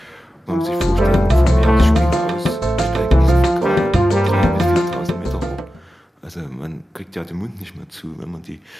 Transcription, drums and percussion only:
0.81 high bongo, high conga, high timbale, maracas
0.97 high bongo, high conga, maracas
1.14 high bongo, high conga, high timbale, maracas
1.30 high bongo, high conga, low conga, high timbale, maracas
1.47 high bongo, high conga, low conga, maracas
1.63 high bongo, high conga, high timbale, maracas
1.80 high bongo, low bongo, high conga, high timbale, low timbale, maracas
1.96 high conga, high timbale, maracas
2.12 high bongo, maracas
2.29 high bongo, high conga, high timbale, maracas
2.45 high bongo, high conga, high timbale, maracas
2.62 high bongo, high conga, maracas
2.78 high bongo, high conga, high timbale, maracas
2.95 high bongo, high conga, high timbale, maracas
3.11 high bongo, low bongo, high conga, high timbale, low timbale, maracas
3.28 high conga, maracas
3.44 high bongo, high conga, high timbale, maracas
3.60 high bongo, high conga, maracas
3.77 high bongo, high conga, high timbale, maracas
3.94 high bongo, high conga, low conga, high timbale, maracas
4.10 high bongo, high conga, maracas
4.26 high bongo, high conga, high timbale, maracas
4.43 high bongo, low bongo, high conga, high timbale, low timbale, maracas
4.60 high conga, high timbale, maracas
4.76 high bongo, high conga, maracas
4.93 high bongo, high conga, high timbale, maracas
5.09 high bongo, high conga, high timbale, maracas
5.25 high bongo, high conga, maracas
5.41 low bongo, high conga, high timbale, maracas
5.58 low bongo, high conga, high timbale, maracas
5.74 low bongo, high conga, low timbale, maracas
5.91 low bongo, low conga, low timbale, maracas

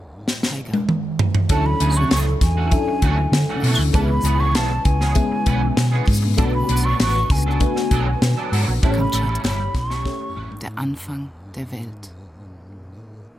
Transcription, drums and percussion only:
0.28 snare
0.43 snare
0.74 high tom
0.89 mid tom
1.19 floor tom
1.35 floor tom
1.49 kick, closed hi-hat
1.80 closed hi-hat
2.11 snare, closed hi-hat
2.41 kick, snare, closed hi-hat
2.71 kick, closed hi-hat
3.02 kick, closed hi-hat
3.33 snare, closed hi-hat
3.64 open hi-hat
3.94 kick, closed hi-hat
4.25 closed hi-hat
4.55 snare, closed hi-hat
4.85 kick, closed hi-hat
5.01 snare
5.15 kick, closed hi-hat
5.46 kick, closed hi-hat
5.77 snare, closed hi-hat
6.08 kick, open hi-hat
6.38 kick, closed hi-hat
6.69 closed hi-hat
7.00 snare, closed hi-hat
7.30 kick, closed hi-hat
7.60 kick, closed hi-hat
7.76 snare
7.91 kick, closed hi-hat
8.22 snare, closed hi-hat
8.53 open hi-hat
8.83 kick, closed hi-hat
9.14 closed hi-hat
9.44 snare, closed hi-hat
9.75 kick, snare, closed hi-hat
9.90 snare
10.05 kick, snare
10.52 high tom
10.82 mid tom
10.97 floor tom
11.13 floor tom

